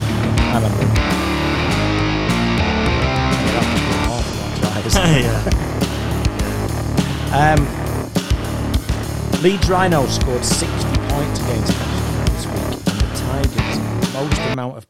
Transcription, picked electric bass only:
0.08 D1
0.22 D1
0.38 D#1
0.52 D1
0.81 D1
0.96 D1
1.54 D#1
1.70 G#1
2.29 A#1
2.58 D1
2.87 A#1
3.01 C2
3.45 D1
3.59 D#1
3.74 D1
4.19 D1
4.33 D1
4.92 A1
5.52 D1
5.81 D1
6.09 D1
6.25 G#1
6.68 D1
6.83 D1
6.97 D1
7.12 D1
7.42 D1
7.57 A#1
7.72 D1
8.30 D1
8.89 D1
9.03 D1
9.63 A1
10.21 D1
10.50 D1
10.79 D1
10.95 G#1
11.39 D1
11.54 D1
11.68 D1
11.83 D1
12.12 D1
12.27 A#1
12.42 D1
13.00 D1
13.58 D1
13.73 D1
14.32 A1

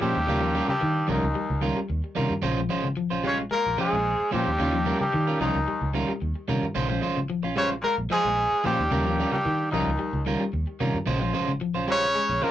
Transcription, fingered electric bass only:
0.02 A#2
0.16 D#2
0.28 D#2
0.69 muted fingered electric bass stroke
0.82 D#3
1.09 C#2
1.23 C#2
1.50 C#2
1.90 D#2
2.17 C3
2.30 G2
2.43 A#1
2.70 G#1
3.12 A#1
3.66 A#1
3.93 A#1
4.34 A#2
4.47 D#2
4.60 D#2
5.01 muted fingered electric bass stroke
5.14 D#3
5.40 C#2
5.54 C#2
5.81 C#2
6.22 D#2
6.49 C3
6.63 G2
6.76 A#1
7.03 G#1
7.44 A#1
7.98 A#1
8.25 A#1
8.65 A#2
8.79 D#2
8.92 D#2
9.33 muted fingered electric bass stroke
9.46 D#3
9.73 C#2
9.86 C#2
10.13 C#2
10.53 D#2
10.81 C3
10.94 G2
11.08 A#1
11.35 G#1
11.76 A#1
12.29 A#1

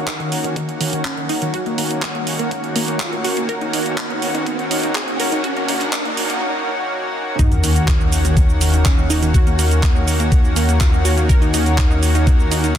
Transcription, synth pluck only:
0.07 D#3
0.20 D#3
0.44 D#3
0.56 D#3
0.81 D#3
0.93 D#3
1.05 C#4
1.17 D#3
1.29 D#4
1.42 D#3
1.54 F#4
1.66 A#3
1.78 A#3
2.03 A#3
2.15 A#3
2.39 A#3
2.51 A#3
2.76 A#3
2.88 A#3
3.00 F4
3.13 A#3
3.25 F#4
3.37 A#3
3.49 A#4
3.61 D#4
3.73 D#4
3.98 D#4
4.10 D#4
4.34 D#4
4.46 D#4
4.71 D#4
4.83 D#4
4.95 G#4
5.08 D#4
5.20 A#4
5.32 D#4
5.44 F#4
5.56 A#3
5.68 A#3
5.93 A#3
6.05 A#3
6.30 A#3
7.39 D#4
7.52 D#3
7.64 D#3
7.88 D#3
8.00 D#3
8.25 D#3
8.37 D#3
8.61 D#3
8.74 D#3
8.86 C#4
8.98 D#3
9.10 D#4
9.22 D#3
9.34 F#4
9.47 A#3
9.59 A#3
9.83 A#3
9.96 A#3
10.20 A#3
10.32 A#3
10.56 A#3
10.69 A#3
10.81 F4
10.93 A#3
11.05 F#4
11.17 A#3
11.29 A#4
11.42 D#4
11.54 D#4
11.78 D#4
11.90 D#4
12.15 D#4
12.27 D#4
12.51 D#4
12.64 D#4

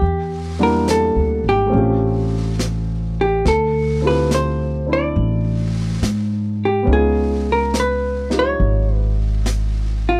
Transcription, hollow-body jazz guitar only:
Already playing: G4
0.63 A#4
0.91 A4
1.49 G4
3.21 G4
3.48 A4
4.07 B4
4.35 C5
4.93 D5
6.65 G4
6.93 G#4
7.52 A#4
7.80 B4
8.39 C#5
8.95 B4
10.09 F4

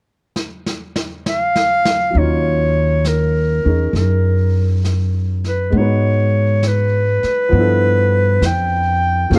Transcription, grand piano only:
2.10 F#3 C#4
2.16 D#4 F4
2.21 C#5
3.65 C#4 D#4 G#4
5.70 G#3 B3
5.76 D#4 F#4
5.81 B4
7.49 F3 B3
7.54 D4 E4
7.60 A4
9.30 F3 F#3 A#3 C#4
9.34 G#4

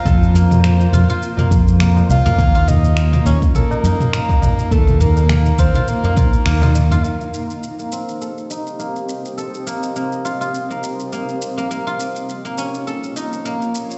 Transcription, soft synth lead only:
Already playing: F5
2.10 F5
2.68 D#5
3.26 C#5
3.56 A#4
4.72 A4
5.01 A#4
5.59 C5
5.89 A#4

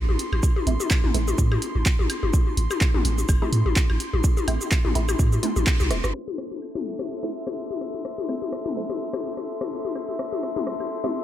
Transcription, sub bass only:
0.09 A1
0.32 A1
0.67 A1
1.04 A1
1.14 A1
1.38 A2
1.75 A1
1.99 A1
2.23 G1
2.57 A1
2.94 A1
3.05 A1
3.29 G1
3.52 A2
3.66 A1
3.90 A1
4.13 A1
4.48 A1
4.85 A1
4.95 A1
5.19 A2
5.56 A1
5.80 C2
5.91 E1
6.04 G1

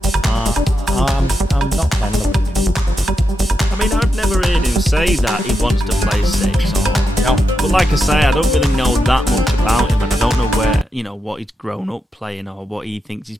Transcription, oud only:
5.70 G3
5.81 G2
5.91 G2
6.02 G#3
6.12 G2
6.23 C4
6.33 G2
6.44 G2
6.54 C4
6.65 G2
6.75 G2
6.85 C4
7.06 G2
7.17 B3
7.27 G2
7.38 G2
7.48 C4
7.59 G2
7.69 G2
7.80 G2
7.90 C4
8.01 G2
8.11 G2
8.22 C4
9.06 B3
9.16 D3
9.27 D3
9.37 C4
9.58 D4
9.69 D3
9.79 D3
9.90 D4
10.00 D3
10.11 D3
10.21 D4
10.32 D3
10.42 D3
10.53 D4
10.63 D3

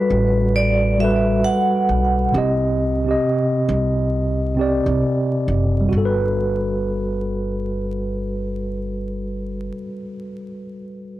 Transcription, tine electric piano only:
Already playing: G3 F#4 A4 B4
0.98 G3 F#4
1.02 A4 B4
2.32 C3 C4
2.36 G4 D#5
3.04 C3 C4
3.08 G4 D#5
4.55 C3 C4
4.59 G4 D5
5.81 G3
5.89 F#4
5.97 A4
6.05 B4

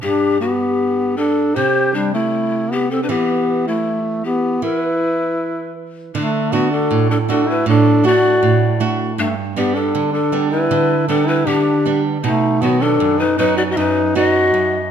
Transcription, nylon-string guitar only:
0.03 G2
1.56 C3
3.09 E3
4.62 E3
6.15 D3
6.52 A3 D4 F#4
6.91 A2
7.28 A3 D4 F#4
7.66 A2
8.04 A3 D4 F#4
8.43 A2
8.80 A3 D4 F#4
9.18 G2
9.56 G3 B3 D4
9.95 D3
10.32 G3 B3 D4
10.71 D3
11.08 G3 B3 D4
11.47 D3
11.85 G3 B3 D4
12.24 B2
12.62 D#3 F#3 B3
13.00 F#2
13.39 F#3 B3 D#4
13.77 F#2
14.15 F#3 B3 D#4
14.54 F#2

